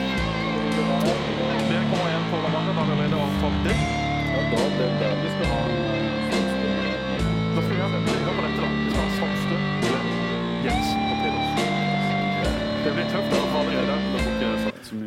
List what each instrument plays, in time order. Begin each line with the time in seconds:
Already playing: fingered electric bass C2, distorted electric guitar C3 G3 C4, lead electric guitar C5
0.17 fingered electric bass A1, distorted electric guitar A2 E3 A3, kick, ride
0.72 ride
1.05 fingered electric bass D1, distorted electric guitar D2 A2 D3, snare, ride
1.59 ride
1.93 fingered electric bass A1, distorted electric guitar A2 E3 A3, snare
2.47 high tom
2.80 fingered electric bass G1, distorted electric guitar G2 D3 G3, mid tom
3.08 mid tom
3.35 floor tom
3.52 floor tom
3.69 fingered electric bass D1, distorted electric guitar D2 A2 D3, lead electric guitar F5, kick, crash
4.27 lead electric guitar E5
4.56 fingered electric bass G1, distorted electric guitar G2 D3 G3, lead electric guitar D5, snare, closed hi-hat
5.01 lead electric guitar C5
5.10 lead electric guitar D5
5.42 fingered electric bass D1, distorted electric guitar D2 A2 D3, lead electric guitar C5, kick, closed hi-hat
6.31 fingered electric bass C2, distorted electric guitar C3 G3 C4, lead electric guitar C5, snare, closed hi-hat
6.86 lead electric guitar C5
7.18 fingered electric bass A1, distorted electric guitar A2 E3 A3, lead electric guitar A4, kick, closed hi-hat
7.72 lead electric guitar A4
8.06 fingered electric bass D1, distorted electric guitar D2 A2 D3, snare, closed hi-hat
8.37 lead electric guitar G4
8.61 lead electric guitar G4
8.94 fingered electric bass G1, distorted electric guitar G2 D3 G3, kick, closed hi-hat
9.82 fingered electric bass A#1, distorted electric guitar A#2 F3 A#3, snare, closed hi-hat
10.10 snare
10.68 fingered electric bass D1, distorted electric guitar D2 A2 D3, lead electric guitar G5, kick, closed hi-hat
11.56 fingered electric bass G1, distorted electric guitar G2 D3 G3, lead electric guitar F5, snare, closed hi-hat
12.11 lead electric guitar F5
12.43 fingered electric bass D1, distorted electric guitar D2 A2 D3, lead electric guitar D5, kick, closed hi-hat
13.31 fingered electric bass C2, distorted electric guitar C3 G3 C4, lead electric guitar D5, snare, closed hi-hat
13.60 snare
13.84 lead electric guitar D5
14.17 fingered electric bass A1, distorted electric guitar A2 E3 A3, lead electric guitar C5, kick, closed hi-hat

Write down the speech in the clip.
Veldig hyggelig å være her. Det- Dere kommer igjen på La Manga. Da har vi allerede avtalt det. Ja, da, Det er der vi skal ha eh, Sandstø med i eh, Da skal vi ha, hør på dette, da. Vi skal ha Sandstø, Glenn, Jensen og Pedersen. Det. Det blir tøft å få taletid der. da får ikke jeg sagt så mye.